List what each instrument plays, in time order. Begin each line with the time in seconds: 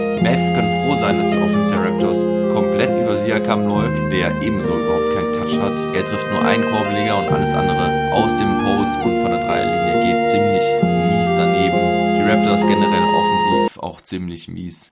Already playing: ambient pad G#3 F4 C5, felt piano G#3 F4 F5, viola A#4, violin D#5
0.20 felt piano F2, ambient pad G#3 F4 C5, viola G#4, violin F5
1.11 felt piano G#3 F4 F5
1.32 violin D#5
1.53 violin D5
1.77 violin A#4
1.99 felt piano G#3 F4 F5, viola G#4, violin C5
2.43 viola G4
2.87 felt piano G#3 F4 F5, viola F4
3.31 viola G#4
3.75 felt piano D#2, ambient pad A#3 G4 A#4, viola C5
4.63 felt piano A#3 G4 A#4, viola A#4, violin D5
5.52 felt piano A#3 G4 A#4, viola G4, violin D#5
5.96 viola C5
6.41 felt piano A#3 G4 A#4
6.84 violin F5
7.28 felt piano D2, ambient pad A#3 F4 A#4, viola A#4, violin G5
8.17 felt piano A#3 F4 A#4, viola D4
8.59 violin G#5
8.80 violin G5
9.03 felt piano A#3 F4 A#4, viola F4, violin F5
9.49 viola G#4
9.93 felt piano A#3 F4 A#4, viola A#4
10.81 felt piano F2, ambient pad G#3 F4 C5, viola G#4, violin F5
11.27 viola G4
11.71 felt piano G#3 F4 C5, viola G#4
12.62 felt piano G#3 F4 C5, violin A#5
13.51 felt piano G#3 F4 C5, viola A#4